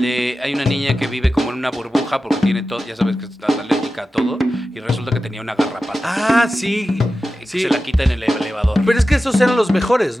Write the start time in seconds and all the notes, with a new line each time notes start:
0.18 high tom
0.54 snare
0.65 floor tom, hi-hat pedal
0.89 floor tom
1.01 snare
1.24 kick
1.37 snare
1.72 snare, hi-hat pedal
1.95 snare
2.31 snare
2.43 mid tom
2.78 snare, hi-hat pedal
3.01 mid tom
3.49 snare
3.71 snare
3.83 snare, hi-hat pedal
4.18 high tom
4.41 high tom
4.54 mid tom
4.89 floor tom, hi-hat pedal
5.12 floor tom
5.59 snare
5.82 snare
5.94 snare, hi-hat pedal
6.17 snare
6.29 high tom
6.53 high tom
6.66 mid tom
6.89 mid tom
7.00 floor tom, hi-hat pedal
7.23 snare
7.71 snare
7.94 kick
8.05 kick, hi-hat pedal
8.28 snare
8.40 snare
8.64 kick
8.76 mid tom
8.99 kick
9.11 kick, hi-hat pedal
9.34 mid tom
9.46 snare
9.69 mid tom
9.82 kick, ride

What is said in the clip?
de. Hay una niña que vive como en una burbuja porque tiene todo. Ya sabes que es alérgica a todo. Y resulta que tenía una garrapata. Ah, sí. eh, que sí. se la quita en el elevador. Pero es que esos eran los mejores,